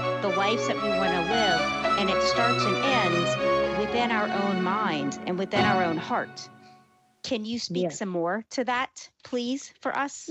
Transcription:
Already playing: B1 B2 D4 F#4
0.02 C#5 C#6
0.28 B1 B2 D4 G#4 D5 D6
0.53 C#5 C#6
0.78 C#2 C#3 C#4 G#4 E5 E6
1.05 G#5 G#6
1.31 G#3 E4 F#5 F#6
1.58 D5 D6
1.84 C#2 C#3 A3 F#4 E5 E6
2.09 C#5 C#6
2.35 B1 B2 B3 E5 E6
2.62 D5 D6
2.85 C2 C3 G#3 D#5 D#6
3.11 D#5 D#6
3.37 C#2 C#3 G#3 F4 C#5 C#6
3.65 G#4 G#5
3.91 F#1 F#2 A3 F#4 F#5
5.55 F#1 F#2 A3 F#4 F#5

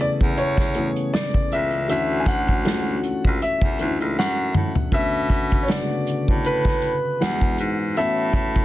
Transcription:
Already playing: C#3 E3 A3 B3 C#4 G#4
0.01 E2 D5
0.21 E2, kick
0.38 C#5, closed hi-hat
0.57 kick, snare
0.74 C#3 E3 A3 B3 G#4, closed hi-hat
0.96 closed hi-hat
1.14 D5, snare, closed hi-hat
1.34 kick
1.52 C#2 E5, closed hi-hat
1.71 closed hi-hat
1.88 D2 E3 A3 C#4 D4 F#4 E5, closed hi-hat
2.20 G#5
2.26 F#5, kick, closed hi-hat
2.48 kick, closed hi-hat
2.64 E3 A3 C#4 D4 F4, snare, closed hi-hat
2.73 F#4
3.04 C#2, closed hi-hat
3.25 C#2, kick
3.42 E5, closed hi-hat
3.61 E2, kick
3.79 D2 E3 A3 C#4 D4 D#4, closed hi-hat
3.88 E4
4.00 C#2, closed hi-hat
4.18 F#2 F#5, snare
4.55 A2, mid tom
4.75 floor tom
4.92 B2 D3 A3 B3 C#4 F#4 E5, kick, closed hi-hat
5.30 kick, closed hi-hat
5.51 kick, closed hi-hat
5.63 C#5
5.68 C#3 D3 A3 B3 F#4 D5, snare, closed hi-hat
6.07 A2, closed hi-hat
6.28 A2, kick
6.45 B4, closed hi-hat
6.65 kick, snare
6.82 closed hi-hat
7.20 E2 E3 G#3 B3 D4 F#4 F#5, snare, closed hi-hat
7.41 kick
7.58 G#2, closed hi-hat
7.96 A2 E3 A3 B3 C#4 F#4 E5, closed hi-hat
8.33 kick, closed hi-hat
8.54 kick, closed hi-hat

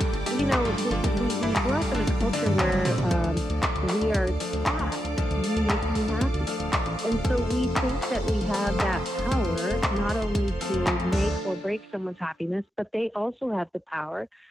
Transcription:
Already playing: G2 G3 A3 D4 A4 D5 G5 D6
0.00 G3, kick, closed hi-hat
0.13 G1 G3, closed hi-hat
0.26 G2 G3 A3 D4 G4 A4, open hi-hat
0.39 G1 G3, closed hi-hat
0.52 G3, kick, clap, closed hi-hat
0.65 G1 F3 F4, closed hi-hat
0.78 G3, open hi-hat
0.91 G1 F3 F4, closed hi-hat
1.04 G2 G3 A3 D4 A4 F5, kick, closed hi-hat
1.17 G1 G3, closed hi-hat
1.30 G3, open hi-hat
1.43 G1 E3 E4, closed hi-hat
1.56 G3, kick, clap, closed hi-hat
1.68 G1 G3, closed hi-hat
1.81 G3, kick, open hi-hat
1.94 G1 D3 D4, closed hi-hat
2.07 G3, kick, closed hi-hat, high tom
2.20 G1 G3, closed hi-hat, high tom
2.33 G2 D3 G3 A3 D4 A4, open hi-hat
2.46 G2 G3, closed hi-hat, mid tom
2.59 C3 C4, kick, clap, closed hi-hat, mid tom
2.72 G1 G3, closed hi-hat
2.85 C3 C4, mid tom, open hi-hat
2.98 G1 G3, closed hi-hat, mid tom
3.10 F3 A3 D4 A4 D5 F5 D6, kick, closed hi-hat
3.24 D2, closed hi-hat
3.37 kick, open hi-hat
3.50 D2, closed hi-hat
3.63 kick, clap, closed hi-hat
3.76 D2, closed hi-hat
3.89 clap, open hi-hat
4.01 D2, closed hi-hat
4.14 kick, closed hi-hat
4.27 D2, closed hi-hat
4.40 F3 A3 D4 A4, open hi-hat
4.53 D2, closed hi-hat
4.66 kick, clap, closed hi-hat
4.79 D2, closed hi-hat
4.92 open hi-hat
5.05 D2, closed hi-hat
5.18 F3 A3 D4 A4, kick, closed hi-hat
5.31 D2, closed hi-hat
5.44 open hi-hat
5.56 D2, closed hi-hat
5.69 kick, clap, closed hi-hat
5.82 D2, closed hi-hat
5.95 kick, open hi-hat
6.08 D2, closed hi-hat
6.21 kick, closed hi-hat
6.34 D2, closed hi-hat
6.47 F3 A3 D4 A4, open hi-hat
6.60 D1, closed hi-hat
6.73 kick, clap, closed hi-hat
6.86 A1, closed hi-hat
6.99 open hi-hat
7.11 D1, closed hi-hat
7.25 F3 A3 C4 A4 C5 C6, kick, closed hi-hat
7.38 F1, closed hi-hat
7.50 kick, open hi-hat
7.63 F1, closed hi-hat
7.76 kick, clap, closed hi-hat
7.89 F1, closed hi-hat
8.02 clap, open hi-hat
8.15 F1, closed hi-hat
8.28 kick, closed hi-hat
8.41 F1, closed hi-hat
8.54 F3 A3 C4 A4, open hi-hat
8.67 F1, closed hi-hat
8.80 kick, clap, closed hi-hat
8.93 F1, closed hi-hat
9.06 open hi-hat
9.18 F1, closed hi-hat
9.31 F3 A3 C4 A4, kick, closed hi-hat
9.44 F1, closed hi-hat
9.58 open hi-hat
9.70 F1, closed hi-hat
9.83 kick, clap, closed hi-hat
9.96 F1, closed hi-hat
10.09 kick, open hi-hat
10.22 F1, closed hi-hat
10.35 kick, closed hi-hat
10.48 F1, closed hi-hat
10.61 F3 A3 C4 A4, open hi-hat
10.74 F1, closed hi-hat
10.87 kick, clap, closed hi-hat
10.99 F2, closed hi-hat
11.12 D2 F3 A3 D4 A4 F5 A5, kick, crash

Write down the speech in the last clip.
you know, the, we, we grew up in a culture where um, we are taught you make me happy. And so we think that we have that power not only to make or break someone's happiness, but they also have the power